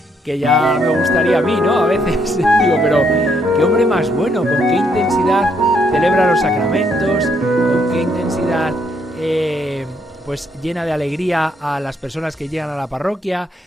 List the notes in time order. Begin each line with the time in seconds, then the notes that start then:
0.43 B2 F#5
0.59 B3 C#4 F#4 E5
0.76 B3 C#4 F#4 D#5
0.93 F#2 C#5
1.09 B3 C#4 F#4
1.27 B3 C#4 F#4 B4
1.43 F#2 G#4
1.60 G#3 A#3 F#4
1.76 G#3 A#3 F#4
1.94 C#2
2.09 G#3 A#3 F#4
2.26 G#3 A#3 F#4
2.42 G#2 G#5
2.59 G#3 B3 D#4 F#5
2.76 G#3 B3 D#4 E5
2.93 D#2 D#5
3.09 G#3 B3 D#4
3.25 G#3 B3 D#4 C#5
3.42 F#2 A#4
3.59 G#3 A#3 F#4
3.75 G#3 A#3 F#4
3.92 C#2
4.08 G#3 A#3 F#4
4.26 G#3 A#3 F#4
4.43 B2 C#5
4.58 B3 C#4 F#4 F#5
4.75 B3 C#4 F#4 G#5
4.87 G#5
4.92 F#2 F#5
5.08 B3 C#4 F#4 A#5
5.24 B3 C#4 F#4 B5
5.41 F#2 G#5
5.58 G#3 A#3 F#4 A#5
5.74 G#3 A#3 F#4 G#5
5.92 C#2 G#5
6.07 G#3 A#3 F#4
6.24 G#3 A#3 F#4
6.41 G#2 F#5
6.57 G#3 B3 D#4 E5
6.74 G#3 B3 D#4 D#5
6.91 D#2 C#5
7.07 G#3 B3 D#4 D#5
7.23 G#3 B3 D#4 C#5
7.40 B2 B4
7.57 F#3 B3 D#4
7.73 F#3 B3 D#4
7.90 F#2
8.06 F#3 B3 D#4
8.23 B1 F#3 B3 D#4
8.31 F#2
8.37 F#3
8.43 B3
8.48 D#4
8.54 B4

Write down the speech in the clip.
que ya me gustaría a mí, ¿no? A veces digo, pero qué hombre más bueno, con qué intensidad celebra los sacramentos, con qué intensidad eh, pues llena de alegría a las personas que llegan a la parroquia,